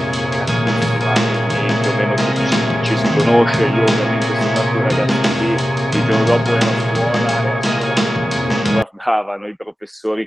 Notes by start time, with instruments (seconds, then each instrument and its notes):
Already playing: upright bass F1, tonewheel organ A#2 A#3 G#4 C#5, string section C3
0.13 closed hi-hat
0.32 closed hi-hat
0.47 upright bass A#1, tonewheel organ A#2 A#3 G#4 C#5, kick, closed hi-hat
0.67 snare
0.82 upright bass A#1, kick, closed hi-hat
1.00 tonewheel organ A#2 A#3 G#4 C#5, closed hi-hat
1.16 snare, closed hi-hat
1.34 closed hi-hat
1.50 kick, closed hi-hat
1.69 snare
1.84 closed hi-hat
2.18 tonewheel organ A#2 A#3 G#4 D#5, snare, closed hi-hat
2.36 upright bass C#2, tonewheel organ A#2 A#3 G#4 C#5, closed hi-hat
2.51 upright bass A#1, snare, closed hi-hat
2.70 kick
2.86 closed hi-hat
3.04 upright bass D#2, snare
3.20 upright bass A#1, tonewheel organ A#2 A#3 G#4 C#5, kick, closed hi-hat
3.54 upright bass A#1, kick, closed hi-hat
3.72 tonewheel organ A#2 A#3 G#4 C#5
3.88 snare, closed hi-hat
4.22 closed hi-hat
4.41 snare
4.56 closed hi-hat
4.90 tonewheel organ A#2 A#3 G#4 D#5, kick, closed hi-hat
5.09 tonewheel organ A#2 A#3 G#4 C#5, snare
5.24 upright bass F1, snare, open hi-hat
5.58 closed hi-hat
5.77 closed hi-hat
5.92 upright bass A#1, tonewheel organ A#2 A#3 G#4 C#5, kick, closed hi-hat
6.12 snare
6.27 upright bass A#1, kick, closed hi-hat
6.45 tonewheel organ A#2 A#3 G#4 C#5, closed hi-hat
6.61 snare, closed hi-hat
6.80 closed hi-hat
6.95 kick, closed hi-hat
7.14 snare
7.29 upright bass A#1, closed hi-hat
7.63 tonewheel organ A#2 A#3 G#4 D#5, snare, closed hi-hat
7.81 tonewheel organ A#2 A#3 G#4, closed hi-hat
7.85 tonewheel organ C#5
7.97 snare, closed hi-hat
8.16 kick
8.31 upright bass F1, closed hi-hat
8.50 snare
8.65 upright bass A#1, tonewheel organ A#2 A#3 G#4 C#5, string section G#3, kick, closed hi-hat